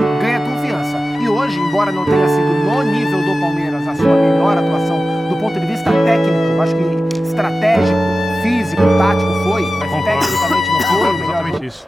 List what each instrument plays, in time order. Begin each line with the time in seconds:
Already playing: nylon-string guitar D3
0.00 nylon-string guitar A3 F#4, violin F#5
1.15 violin B5
2.07 nylon-string guitar D3 A3
2.12 nylon-string guitar F#4, violin A5
3.99 nylon-string guitar E3 A3
4.05 nylon-string guitar C#4, violin G5
5.48 violin F#5
5.86 nylon-string guitar E3 A3
5.92 nylon-string guitar C#4, violin E5
7.33 violin F#5
7.74 nylon-string guitar F#2 A3
7.80 nylon-string guitar D4, violin A5
8.77 nylon-string guitar F#2 A3
8.83 nylon-string guitar D4, violin D6
9.81 violin B5
11.53 nylon-string guitar D3